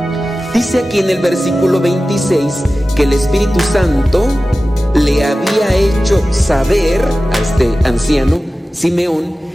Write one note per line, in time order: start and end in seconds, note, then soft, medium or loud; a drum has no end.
0.00 0.76 E3 medium
0.00 0.74 E4 medium
0.00 0.74 G#4 medium
0.00 2.61 D#5 medium
0.00 0.76 F#5 medium
0.78 2.63 C#3 medium
0.78 2.63 C#4 medium
0.78 6.36 B4 medium
0.78 2.63 E5 medium
2.65 3.49 G#1 loud
2.65 4.51 G#3 medium
2.65 4.51 G#4 medium
2.65 4.51 D#5 medium
2.65 4.51 F#5 medium
2.65 kick loud
2.65 closed hi-hat medium
2.89 closed hi-hat medium
3.12 closed hi-hat medium
3.36 closed hi-hat medium
3.47 3.66 A1 loud
3.59 clap loud
3.59 closed hi-hat medium
3.65 3.82 G#1 loud
3.82 4.05 G#1 loud
3.82 kick loud
3.82 closed hi-hat medium
4.06 4.51 F#1 loud
4.06 kick medium
4.06 closed hi-hat medium
4.29 closed hi-hat medium
4.53 5.20 A1 loud
4.53 6.38 A3 medium
4.53 8.24 E4 medium
4.53 8.24 G#4 medium
4.53 6.38 C#5 medium
4.53 kick loud
4.53 closed hi-hat medium
4.76 closed hi-hat medium
5.00 closed hi-hat medium
5.23 closed hi-hat medium
5.46 clap loud
5.46 closed hi-hat medium
5.70 6.15 A1 loud
5.70 kick loud
5.70 closed hi-hat medium
5.93 closed hi-hat medium
6.17 6.39 A1 loud
6.17 kick medium
6.17 closed hi-hat medium
6.40 7.53 E1 loud
6.40 8.26 E3 medium
6.40 8.26 F#4 medium
6.40 8.36 D#5 medium
6.40 kick loud
6.40 closed hi-hat medium
6.64 closed hi-hat medium
6.87 closed hi-hat medium
7.11 closed hi-hat medium
7.34 clap loud
7.34 closed hi-hat medium
7.57 7.80 E1 loud
7.57 kick loud
7.57 closed hi-hat medium
7.81 8.26 E1 loud
7.81 kick loud
7.81 closed hi-hat medium
8.04 closed hi-hat medium
8.28 8.36 C#2 loud
8.28 8.36 C#3 medium
8.28 8.36 C#4 medium
8.28 8.36 E4 medium
8.28 8.36 B4 medium
8.28 kick loud
8.28 closed hi-hat medium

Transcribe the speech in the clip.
Dice aquí en el versículo 26 que el Espíritu Santo le había hecho saber a este anciano, Simeón,